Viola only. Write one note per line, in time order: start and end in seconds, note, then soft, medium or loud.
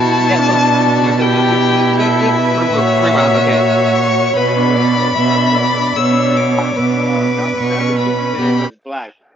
0.00 0.40 E4 medium
0.38 1.19 D4 medium
1.19 2.74 E4 medium
2.78 4.33 F#4 medium
4.37 4.58 B3 medium
4.57 4.78 D4 medium
4.77 4.98 B3 medium
4.97 5.16 D4 medium
5.17 5.38 B3 medium
5.37 5.59 D4 medium
5.57 5.79 B3 medium
5.77 5.97 D4 medium
5.97 6.19 B3 medium
6.17 6.39 D4 medium
6.37 6.59 B3 medium
6.57 6.76 D4 medium
6.77 6.98 B3 medium
6.97 7.18 D4 medium
7.17 7.39 B3 medium
7.37 7.56 D4 soft
7.57 7.80 B3 medium
7.78 8.00 C#4 soft
7.99 8.19 B3 medium
8.18 8.38 C#4 medium
8.39 8.60 B3 medium
8.59 8.71 C#4 soft